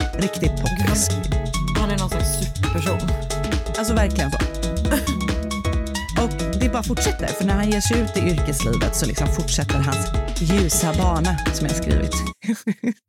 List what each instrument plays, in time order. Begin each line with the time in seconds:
0.00 kick, snare, maracas
0.13 wobble bass G#1, grand piano E4 B4 D#5, closed hi-hat
0.21 grand piano G#4 A4 D#5, open hi-hat, maracas
0.34 closed hi-hat, high conga, maracas
0.44 wobble bass F#1, grand piano G#4 A4 E5, kick, maracas
0.57 closed hi-hat, maracas
0.66 synth pluck G#5, open hi-hat, maracas
0.78 wobble bass F#2, synth pluck G#5, closed hi-hat, maracas
0.88 grand piano G#4 A4 E5, kick, snare, maracas
1.01 closed hi-hat, maracas
1.10 grand piano G#4 A4 E5, open hi-hat, high conga, maracas
1.23 wobble bass F#1, closed hi-hat, maracas
1.32 grand piano G#4 A4 E5, kick, maracas
1.46 maracas
1.54 wobble bass F#1, synth pluck C#6, open hi-hat, high conga, maracas
1.67 synth pluck C#6, closed hi-hat, high conga, maracas
1.76 grand piano G#4 A4 E5, kick, snare, maracas
1.90 closed hi-hat
1.98 open hi-hat, maracas
2.11 wobble bass A1, grand piano G#4 A4 E5, closed hi-hat, maracas
2.19 wobble bass F#1, grand piano G#4 A4 E5, kick, maracas
2.33 closed hi-hat, maracas
2.41 open hi-hat, maracas
2.55 wobble bass F#2, closed hi-hat, maracas
2.64 grand piano G#4 A4 G#5, synth pluck E6, kick, snare, maracas
2.77 closed hi-hat, maracas
2.86 grand piano G#4 A4 E5, synth pluck E6, open hi-hat, high conga, maracas
2.99 wobble bass F#1, closed hi-hat, maracas
3.08 grand piano G#4 A4 E5, kick, maracas
3.22 maracas
3.30 grand piano G#4 A4 E5, open hi-hat, maracas
3.43 wobble bass C#2, snare, closed hi-hat, maracas
3.52 kick, snare, maracas
3.66 wobble bass A1, grand piano G#4 A4 E5, closed hi-hat, maracas
3.74 grand piano G#4 A4 E5, open hi-hat, maracas
3.88 wobble bass C#2, closed hi-hat, high conga, maracas
3.97 wobble bass C#2, grand piano E4 B4 D#5, kick, maracas
4.10 closed hi-hat, maracas
4.18 synth pluck G#5, open hi-hat, maracas
4.32 wobble bass G#1, synth pluck G#5, closed hi-hat, maracas
4.41 grand piano E4 B4 D#5, kick, snare, maracas
4.54 closed hi-hat, maracas
4.63 grand piano E4 B4 D#5, open hi-hat, high conga, maracas
4.76 wobble bass C#2, closed hi-hat, maracas
4.85 grand piano E4 B4 D#5, kick, maracas
4.98 maracas
5.07 wobble bass C#2, synth pluck C#6, open hi-hat, high conga, maracas
5.21 synth pluck C#6, closed hi-hat, high conga, maracas
5.29 grand piano E4 B4 D#5, kick, snare, maracas
5.43 closed hi-hat
5.51 synth pluck C#6, open hi-hat, maracas
5.64 wobble bass E2, grand piano E4 B4 D#5, synth pluck C#6, closed hi-hat, maracas
5.72 grand piano E4 B4 D#5, kick, maracas
5.86 closed hi-hat, maracas
5.95 synth pluck B5, open hi-hat, maracas
6.09 wobble bass G#1, closed hi-hat, maracas
6.17 grand piano E4 B4 F#5, kick, snare, maracas
6.31 closed hi-hat, maracas
6.39 grand piano E4 B4 D#5, open hi-hat, high conga, maracas
6.53 wobble bass C#2, closed hi-hat, maracas
6.61 grand piano E4 B4 D#5, kick, maracas
6.75 maracas
6.83 wobble bass G#1, open hi-hat, maracas
6.97 wobble bass C#2, grand piano E4 B4 D#5, synth pluck F#5, closed hi-hat, maracas
7.05 synth pluck F#5, kick, snare, maracas
7.19 wobble bass G#1, grand piano E4 B4 D#5, closed hi-hat
7.27 grand piano G#4 A4 D#5, open hi-hat, maracas
7.41 closed hi-hat, high conga, maracas
7.49 wobble bass F#1, grand piano G#4 A4 E5, kick, maracas
7.63 closed hi-hat, maracas
7.71 synth pluck G#5, open hi-hat, maracas
7.84 wobble bass F#2, synth pluck G#5, closed hi-hat, maracas
7.94 grand piano G#4 A4 E5, kick, snare, maracas
8.07 closed hi-hat, maracas
8.15 grand piano G#4 A4 E5, open hi-hat, high conga, maracas
8.29 wobble bass F#1, closed hi-hat, maracas
8.38 grand piano G#4 A4 E5, kick, maracas
8.52 maracas
8.59 wobble bass F#1, synth pluck C#6, open hi-hat, high conga, maracas
8.73 synth pluck C#6, closed hi-hat, high conga, maracas
8.82 grand piano G#4 A4 E5, kick, snare, maracas
8.95 closed hi-hat
9.04 open hi-hat, maracas
9.17 wobble bass A1, grand piano G#4 A4 E5, closed hi-hat, maracas
9.26 wobble bass F#1, grand piano G#4 A4 E5, kick, maracas
9.39 open hi-hat, maracas
9.48 open hi-hat, maracas
9.60 wobble bass F#2, closed hi-hat, maracas
9.70 grand piano G#4 A4 G#5, synth pluck E6, kick, snare, maracas
9.83 closed hi-hat, maracas
9.92 grand piano G#4 A4 E5, synth pluck E6, open hi-hat, high conga, maracas
10.06 wobble bass F#1, closed hi-hat, maracas
10.14 grand piano G#4 A4 E5, kick, reverse cymbal, maracas
10.28 snare, maracas
10.36 snare, open hi-hat, maracas
10.49 wobble bass C#2, grand piano G#4 A4 E5, snare, closed hi-hat, maracas
10.58 kick, snare, maracas
10.72 wobble bass A1, grand piano G#4 A4 E5, closed hi-hat, maracas
10.80 grand piano G#4 A4 D#5, open hi-hat, maracas
10.94 wobble bass C#2, closed hi-hat, high conga, maracas
11.02 wobble bass C#2, analog synth pad B3 D#4 E4 G#4, grand piano E4 B4 D#5, kick, maracas
11.16 closed hi-hat, maracas
11.25 synth pluck G#5, open hi-hat, maracas
11.38 wobble bass G#1, synth pluck G#5, closed hi-hat, maracas
11.47 grand piano E4 B4 D#5, kick, snare, maracas
11.60 closed hi-hat, maracas
11.69 grand piano E4 B4 D#5, open hi-hat, high conga, maracas
11.82 wobble bass C#2, closed hi-hat, maracas
11.91 grand piano E4 B4 D#5, kick, maracas
12.04 maracas
12.11 wobble bass C#2, synth pluck C#6, open hi-hat, high conga, maracas
12.27 synth pluck C#6, closed hi-hat, high conga, maracas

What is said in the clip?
riktigt poppis. Han är någon slags superperson. Alltså verkligen så. Och det bara fortsätter, för när han ger sig ut i yrkeslivet så liksom fortsätter hans ljusa bana som jag skrivit.